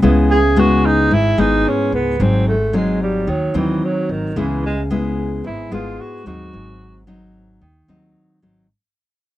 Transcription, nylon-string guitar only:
0.02 1.08 C#3 soft
0.02 0.37 G#3 soft
0.02 0.38 B3 soft
0.02 0.38 E4 soft
0.56 1.11 G#3 soft
0.56 1.11 B3 soft
0.56 1.11 E4 medium
1.11 2.17 G#2 soft
1.38 2.15 G#3 medium
1.38 2.15 B3 medium
1.38 2.15 E4 medium
2.20 3.25 G#2 soft
2.20 2.55 F#3 medium
2.20 2.55 C4 soft
2.20 2.55 D#4 soft
2.73 3.27 F#3 soft
2.73 3.28 C4 soft
2.73 3.28 D#4 medium
3.27 4.33 D#3 soft
3.54 4.32 F#3 medium
3.54 4.32 C4 medium
3.54 4.32 D#4 medium
4.36 5.42 C#3 soft
4.36 4.71 G#3 soft
4.36 4.71 B3 soft
4.36 4.72 E4 soft
4.90 5.68 G#3 medium
4.90 5.68 B3 soft
4.90 5.68 E4 medium
5.44 6.50 G#2 medium
5.71 6.22 G#3 medium
5.71 6.22 B3 medium
5.71 6.22 E4 medium
6.26 7.03 F#3 medium
6.26 7.03 C4 medium
6.26 7.04 D#4 medium
6.53 7.59 G#2 soft
7.07 7.61 F#3 medium
7.07 7.61 C4 soft
7.07 7.62 D#4 medium
7.62 8.67 D#3 soft
7.88 8.38 F#3 soft
7.88 8.39 C4 medium
7.88 8.39 D#4 medium
8.42 8.66 F#3 medium
8.42 8.66 C4 medium
8.42 8.66 D#4 soft

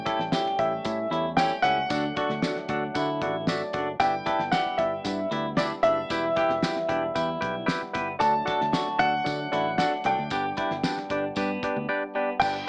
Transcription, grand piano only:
0.00 0.60 G5 loud
0.59 1.08 E5 loud
1.37 1.64 G5 loud
1.62 3.17 F#5 loud
4.00 4.54 G5 loud
4.52 4.79 F#5 loud
4.78 5.27 E5 medium
5.57 5.63 D5 medium
5.83 7.37 E5 loud
8.20 9.02 A5 loud
8.99 9.74 F#5 loud
9.78 10.03 F#5 medium
10.06 11.85 G5 medium
12.40 12.68 G5 loud

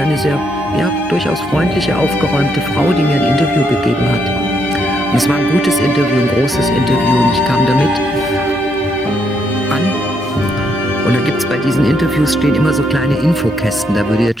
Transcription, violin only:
0.00 0.30 G5 medium
0.31 1.51 G#5 medium
1.53 2.79 G5 medium
2.78 3.97 F5 medium
3.97 5.22 G5 medium
5.21 6.52 D5 medium
6.52 7.80 A#5 medium
7.78 8.19 G#5 medium
8.20 9.08 G5 medium
9.06 10.42 D#5 medium
10.41 11.78 D5 medium
11.76 14.28 C5 soft

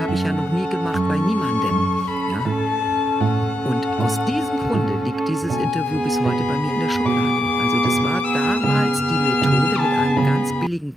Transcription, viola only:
0.00 0.50 C#4 soft
0.52 1.32 C#4 soft
1.34 2.07 C#4 soft
2.08 2.44 C#4 soft
2.46 2.82 C#4 soft
2.82 3.58 C#4 soft
3.59 4.34 C#4 soft
4.36 5.10 C#4 soft
5.12 5.49 C#4 soft
5.87 6.63 B3 soft
6.66 7.44 B3 soft
7.45 8.22 B3 soft
8.24 8.62 B3 soft
8.63 9.02 B3 soft
9.02 9.77 B3 soft
9.78 10.56 B3 soft
10.57 10.67 B3 soft

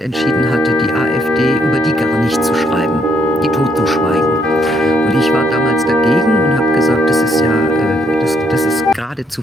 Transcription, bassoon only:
0.12 0.78 D#2 soft
0.87 1.51 D#2 soft
1.60 2.23 D#2 soft
2.31 2.94 D#2 soft
3.02 3.65 D#2 soft
3.73 4.36 D#2 soft
4.45 5.05 D#2 soft
5.14 5.77 D#2 soft
5.86 6.50 D#2 soft
6.58 7.22 D#2 soft
7.31 7.90 D#2 soft
8.07 8.76 D#2 soft
8.85 8.93 D#2 soft

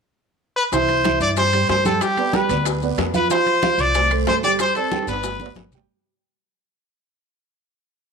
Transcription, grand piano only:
0.73 0.99 E3 medium
0.73 0.99 E4 medium
0.73 1.00 E5 medium
1.05 1.31 E3 medium
1.05 1.32 E4 medium
1.05 1.32 E5 medium
1.37 1.50 G3 medium
1.37 1.50 G4 medium
1.37 1.51 C5 medium
1.53 1.80 G3 medium
1.53 1.80 G4 medium
1.53 1.80 C5 medium
1.86 2.12 G3 medium
1.86 2.12 G4 medium
1.86 2.12 G5 medium
2.18 2.31 B3 medium
2.18 2.31 B4 medium
2.18 2.31 D5 medium
2.34 2.47 G3 medium
2.34 2.47 G4 medium
2.34 2.47 G5 medium
2.50 2.76 B3 medium
2.50 2.76 B4 medium
2.50 2.77 D5 medium
2.83 3.09 B3 medium
2.83 3.09 B4 medium
2.83 3.09 D5 medium
3.14 3.27 F3 medium
3.14 3.27 F4 medium
3.14 3.28 F5 medium
3.30 3.57 F3 medium
3.30 3.57 F4 medium
3.30 3.57 F5 medium
3.63 3.89 F3 medium
3.63 3.89 F4 medium
3.63 3.90 F5 medium
3.95 4.08 A3 medium
3.95 4.08 A4 medium
3.95 4.08 C5 medium
4.11 4.37 A3 medium
4.11 4.38 A4 medium
4.11 4.38 C5 medium
4.43 4.70 G3 medium
4.43 4.70 G4 medium
4.43 4.70 G5 medium
4.76 4.89 C4 medium
4.76 4.89 C5 medium
4.76 4.89 D5 medium
4.92 5.05 G3 medium
4.92 5.05 G4 medium
4.92 5.06 G5 medium
5.08 5.34 B3 medium
5.08 5.34 B4 medium
5.08 5.35 D5 medium
5.41 5.67 B3 medium
5.41 5.67 B4 medium
5.41 5.67 D5 medium
5.74 5.87 G3 medium
5.74 5.87 G4 medium
5.74 5.87 G5 medium

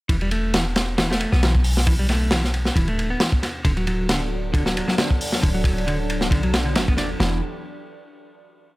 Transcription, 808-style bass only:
0.09 1.25 E1 loud
1.33 2.70 B1 loud
2.76 3.14 D1 medium
3.65 4.81 D1 loud
5.43 6.33 D1 loud
6.31 6.77 B1 loud
6.76 7.14 F#1 medium
7.20 7.41 E1 loud

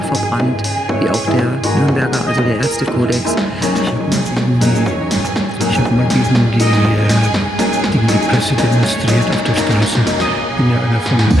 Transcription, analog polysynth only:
0.89 1.10 C#5 medium
2.26 2.47 D#5 medium
2.63 2.71 A#4 medium
2.76 2.83 A#4 medium
4.86 5.07 C#5 medium
6.60 7.09 D#5 medium
8.83 9.04 C#5 medium
10.20 10.32 D#5 medium

